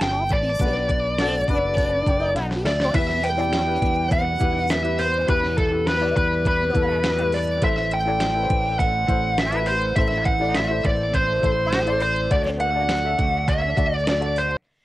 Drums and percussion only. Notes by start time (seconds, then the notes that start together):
0.01 snare, closed hi-hat
0.29 kick, closed hi-hat
0.59 kick, closed hi-hat
0.74 snare
0.89 kick, closed hi-hat
1.18 snare, closed hi-hat
1.48 kick, closed hi-hat
1.77 kick, closed hi-hat
2.06 kick, closed hi-hat
2.36 snare, closed hi-hat
2.51 snare
2.65 snare, open hi-hat
2.80 snare
2.94 kick, closed hi-hat, crash
3.09 snare
3.24 closed hi-hat
3.53 snare, closed hi-hat
3.82 kick, closed hi-hat
4.11 kick, closed hi-hat
4.41 kick, closed hi-hat
4.70 snare, closed hi-hat
4.85 closed hi-hat
4.99 open hi-hat
5.14 closed hi-hat
5.28 kick, closed hi-hat
5.43 snare
5.58 kick, closed hi-hat
5.87 snare, closed hi-hat
6.16 kick, closed hi-hat
6.45 kick, closed hi-hat
6.75 kick, closed hi-hat
7.04 snare, closed hi-hat
7.19 closed hi-hat
7.32 open hi-hat
7.47 closed hi-hat
7.62 kick, closed hi-hat
7.76 snare
7.91 closed hi-hat
8.20 snare, closed hi-hat
8.50 kick, closed hi-hat
8.79 kick, closed hi-hat
9.09 kick, closed hi-hat
9.38 snare, closed hi-hat
9.52 closed hi-hat
9.66 open hi-hat
9.82 closed hi-hat
9.96 kick, closed hi-hat
10.11 snare
10.25 kick, closed hi-hat
10.54 snare, closed hi-hat
10.84 kick, closed hi-hat
11.14 kick, closed hi-hat
11.43 kick, closed hi-hat
11.72 snare, closed hi-hat
11.87 closed hi-hat
12.00 open hi-hat
12.16 closed hi-hat
12.31 kick, closed hi-hat
12.45 snare
12.60 closed hi-hat
12.89 snare, closed hi-hat
13.19 kick, closed hi-hat
13.48 kick, closed hi-hat
13.77 kick, closed hi-hat
14.07 snare, closed hi-hat
14.22 closed hi-hat
14.36 open hi-hat
14.51 closed hi-hat